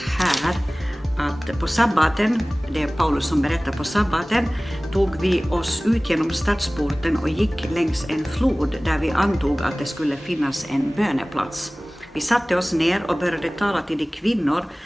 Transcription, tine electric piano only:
0.07 D4 F4 A4 C5
0.44 D4 F4 A4 C5
0.80 D4 F4 A4 C5
1.04 D4 F4 A4 D5
1.66 D4 F4 A4 C5
2.02 C4 E4 F4 A4
2.39 C4 E4 F4 A4
2.75 C4 E4 F4 A4
3.00 C4 E4 F4 C5
3.24 C4 E4 F4 A4
3.62 C4 E4 F4 A4
3.98 D4 E4 G4 A#4
4.35 D4 E4 G4 A#4
4.71 D4 E4 G4 A#4
4.95 D4 E4 G4 D5
5.19 D4 E4 G4 A#4
5.57 D4 E4 G4 A#4
5.92 C4 F4 A4 C5
6.30 C4 F4 A4 C5
6.66 C4 F4 A4 C5
6.90 C4 F4 A4 D5
7.14 C4 F4 A4 C5
7.52 C4 F4 A4 C5
7.88 D4 F4 A4 C5
8.25 D4 F4 A4 C5
8.61 D4 F4 A4 C5
8.85 D4 F4 A4 D5
9.10 D4 F4 A4 C5
9.47 D4 F4 A4 C5
9.83 D3 E4 F4 A4 C5
10.20 D3 E4 F4 A4 C5
10.56 D3 E4 F4 A4 C5
10.80 D3 E4 F4 A4 D5
11.05 D3 E4 F4 A4 C5
11.42 D3 E4 F4 A4 C5
11.78 D4 E4 G4 A#4
12.15 D4 E4 G4 A#4
12.51 D4 E4 G4 A#4
12.75 D4 E4 G4 D5
13.00 D4 E4 G4 A#4
13.37 D4 E4 G4 A#4
13.73 D3 C4 F4 A4 C5

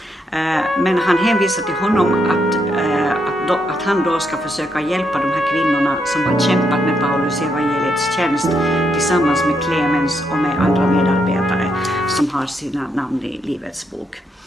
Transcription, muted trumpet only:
0.54 C#5
0.89 B4
1.63 G#4
1.98 A#4
2.70 G#4
3.08 F#4
3.70 D4
3.79 D#4
4.89 C#5
5.99 B4
6.36 G#4
7.37 G#4
7.44 A4
8.50 G#4
9.20 C#5
9.58 B4
10.28 G#4
10.58 A4
10.65 A#4
11.34 G#4
11.71 F#4

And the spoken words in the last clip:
Eh, men han hänvisar till honom att, eh, att, då, att, han då ska försöka hjälpa de här kvinnorna som har kämpat med Paulus i evangeliets tjänst tillsammans med Clemens och med andra medarbetare som har sina namn i Livets bok.